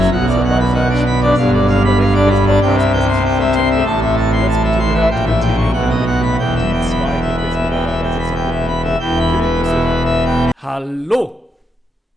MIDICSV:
0, 0, Header, 1, 2, 480
1, 0, Start_track
1, 0, Key_signature, 1, "minor"
1, 0, Tempo, 625000
1, 1049, Time_signature, 4, 2, 24, 8
1, 4407, Tempo, 650759
1, 6807, Tempo, 633580
1, 7963, End_track
2, 0, Start_track
2, 0, Title_t, "Pipe organ"
2, 0, Program_c, 0, 19
2, 91, Note_on_c, 0, 47, 72
2, 92, Note_on_c, 0, 78, 63
2, 93, Note_on_c, 0, 35, 75
2, 198, Note_off_c, 0, 78, 0
2, 219, Note_on_c, 0, 74, 60
2, 322, Note_off_c, 0, 74, 0
2, 339, Note_on_c, 0, 78, 59
2, 442, Note_off_c, 0, 78, 0
2, 459, Note_on_c, 0, 83, 75
2, 562, Note_off_c, 0, 83, 0
2, 570, Note_on_c, 0, 78, 60
2, 677, Note_off_c, 0, 78, 0
2, 688, Note_on_c, 0, 62, 56
2, 690, Note_on_c, 0, 74, 67
2, 796, Note_off_c, 0, 62, 0
2, 796, Note_off_c, 0, 74, 0
2, 817, Note_on_c, 0, 83, 65
2, 921, Note_off_c, 0, 83, 0
2, 938, Note_on_c, 0, 62, 60
2, 940, Note_on_c, 0, 74, 66
2, 1023, Note_off_c, 0, 47, 0
2, 1024, Note_off_c, 0, 35, 0
2, 1037, Note_off_c, 0, 62, 0
2, 1038, Note_off_c, 0, 74, 0
2, 1053, Note_on_c, 0, 31, 79
2, 1054, Note_on_c, 0, 43, 82
2, 1057, Note_on_c, 0, 77, 78
2, 1161, Note_off_c, 0, 77, 0
2, 1180, Note_on_c, 0, 74, 68
2, 1282, Note_off_c, 0, 74, 0
2, 1300, Note_on_c, 0, 77, 69
2, 1402, Note_off_c, 0, 77, 0
2, 1418, Note_on_c, 0, 83, 93
2, 1521, Note_off_c, 0, 83, 0
2, 1537, Note_on_c, 0, 77, 68
2, 1640, Note_off_c, 0, 77, 0
2, 1650, Note_on_c, 0, 62, 66
2, 1651, Note_on_c, 0, 74, 64
2, 1756, Note_off_c, 0, 62, 0
2, 1757, Note_off_c, 0, 74, 0
2, 1773, Note_on_c, 0, 83, 82
2, 1878, Note_off_c, 0, 83, 0
2, 1891, Note_on_c, 0, 74, 63
2, 1892, Note_on_c, 0, 62, 65
2, 1981, Note_off_c, 0, 31, 0
2, 1982, Note_off_c, 0, 43, 0
2, 1992, Note_off_c, 0, 62, 0
2, 1992, Note_off_c, 0, 74, 0
2, 2011, Note_on_c, 0, 48, 94
2, 2012, Note_on_c, 0, 36, 87
2, 2013, Note_on_c, 0, 79, 77
2, 2118, Note_off_c, 0, 79, 0
2, 2136, Note_on_c, 0, 76, 65
2, 2240, Note_off_c, 0, 76, 0
2, 2250, Note_on_c, 0, 79, 68
2, 2356, Note_off_c, 0, 79, 0
2, 2371, Note_on_c, 0, 84, 85
2, 2476, Note_off_c, 0, 84, 0
2, 2493, Note_on_c, 0, 79, 68
2, 2597, Note_off_c, 0, 79, 0
2, 2610, Note_on_c, 0, 76, 74
2, 2715, Note_off_c, 0, 76, 0
2, 2726, Note_on_c, 0, 84, 78
2, 2832, Note_off_c, 0, 84, 0
2, 2848, Note_on_c, 0, 76, 76
2, 2937, Note_off_c, 0, 36, 0
2, 2937, Note_off_c, 0, 48, 0
2, 2948, Note_off_c, 0, 76, 0
2, 2960, Note_on_c, 0, 45, 79
2, 2962, Note_on_c, 0, 81, 85
2, 2963, Note_on_c, 0, 33, 85
2, 3069, Note_off_c, 0, 81, 0
2, 3081, Note_on_c, 0, 76, 72
2, 3189, Note_off_c, 0, 76, 0
2, 3201, Note_on_c, 0, 81, 69
2, 3308, Note_off_c, 0, 81, 0
2, 3321, Note_on_c, 0, 84, 99
2, 3428, Note_off_c, 0, 84, 0
2, 3444, Note_on_c, 0, 81, 67
2, 3550, Note_off_c, 0, 81, 0
2, 3566, Note_on_c, 0, 76, 68
2, 3671, Note_off_c, 0, 76, 0
2, 3682, Note_on_c, 0, 84, 79
2, 3789, Note_off_c, 0, 84, 0
2, 3801, Note_on_c, 0, 76, 67
2, 3891, Note_off_c, 0, 45, 0
2, 3892, Note_off_c, 0, 33, 0
2, 3903, Note_off_c, 0, 76, 0
2, 3919, Note_on_c, 0, 34, 77
2, 3921, Note_on_c, 0, 79, 62
2, 3924, Note_on_c, 0, 46, 76
2, 4029, Note_off_c, 0, 79, 0
2, 4042, Note_on_c, 0, 76, 57
2, 4150, Note_off_c, 0, 76, 0
2, 4161, Note_on_c, 0, 79, 57
2, 4270, Note_off_c, 0, 79, 0
2, 4278, Note_on_c, 0, 85, 74
2, 4385, Note_off_c, 0, 85, 0
2, 4391, Note_off_c, 0, 34, 0
2, 4394, Note_off_c, 0, 46, 0
2, 4400, Note_on_c, 0, 35, 53
2, 4403, Note_on_c, 0, 78, 54
2, 4404, Note_on_c, 0, 47, 54
2, 4511, Note_off_c, 0, 78, 0
2, 4525, Note_on_c, 0, 75, 49
2, 4632, Note_off_c, 0, 75, 0
2, 4649, Note_on_c, 0, 78, 55
2, 4755, Note_off_c, 0, 78, 0
2, 4767, Note_on_c, 0, 83, 70
2, 4869, Note_off_c, 0, 35, 0
2, 4869, Note_off_c, 0, 83, 0
2, 4871, Note_off_c, 0, 47, 0
2, 4890, Note_on_c, 0, 40, 61
2, 4891, Note_on_c, 0, 79, 59
2, 4895, Note_on_c, 0, 28, 66
2, 4998, Note_off_c, 0, 79, 0
2, 5011, Note_on_c, 0, 76, 45
2, 5118, Note_off_c, 0, 76, 0
2, 5133, Note_on_c, 0, 79, 51
2, 5239, Note_off_c, 0, 79, 0
2, 5259, Note_on_c, 0, 83, 66
2, 5362, Note_off_c, 0, 83, 0
2, 5375, Note_on_c, 0, 79, 49
2, 5480, Note_off_c, 0, 79, 0
2, 5497, Note_on_c, 0, 76, 45
2, 5601, Note_off_c, 0, 76, 0
2, 5614, Note_on_c, 0, 83, 49
2, 5720, Note_off_c, 0, 83, 0
2, 5732, Note_on_c, 0, 76, 44
2, 5838, Note_off_c, 0, 76, 0
2, 5859, Note_on_c, 0, 79, 51
2, 5860, Note_on_c, 0, 47, 48
2, 5963, Note_off_c, 0, 47, 0
2, 5963, Note_off_c, 0, 79, 0
2, 5974, Note_on_c, 0, 76, 44
2, 6079, Note_off_c, 0, 76, 0
2, 6099, Note_on_c, 0, 79, 46
2, 6202, Note_off_c, 0, 79, 0
2, 6217, Note_on_c, 0, 83, 48
2, 6321, Note_off_c, 0, 83, 0
2, 6340, Note_on_c, 0, 79, 48
2, 6442, Note_off_c, 0, 79, 0
2, 6456, Note_on_c, 0, 76, 45
2, 6560, Note_off_c, 0, 76, 0
2, 6573, Note_on_c, 0, 83, 47
2, 6677, Note_off_c, 0, 83, 0
2, 6695, Note_on_c, 0, 76, 46
2, 6778, Note_off_c, 0, 40, 0
2, 6780, Note_off_c, 0, 28, 0
2, 6792, Note_off_c, 0, 76, 0
2, 6812, Note_on_c, 0, 28, 73
2, 6813, Note_on_c, 0, 40, 64
2, 6814, Note_on_c, 0, 79, 68
2, 6954, Note_off_c, 0, 79, 0
2, 6961, Note_on_c, 0, 83, 84
2, 7107, Note_off_c, 0, 83, 0
2, 7131, Note_on_c, 0, 71, 49
2, 7273, Note_off_c, 0, 71, 0
2, 7290, Note_on_c, 0, 47, 57
2, 7293, Note_on_c, 0, 76, 57
2, 7433, Note_off_c, 0, 76, 0
2, 7449, Note_on_c, 0, 71, 58
2, 7503, Note_off_c, 0, 47, 0
2, 7591, Note_off_c, 0, 71, 0
2, 7611, Note_on_c, 0, 76, 61
2, 7752, Note_off_c, 0, 76, 0
2, 7765, Note_on_c, 0, 79, 58
2, 7770, Note_on_c, 0, 47, 58
2, 7908, Note_off_c, 0, 79, 0
2, 7927, Note_on_c, 0, 83, 63
2, 7963, Note_off_c, 0, 28, 0
2, 7963, Note_off_c, 0, 40, 0
2, 7963, Note_off_c, 0, 47, 0
2, 7963, Note_off_c, 0, 83, 0
2, 7963, End_track
0, 0, End_of_file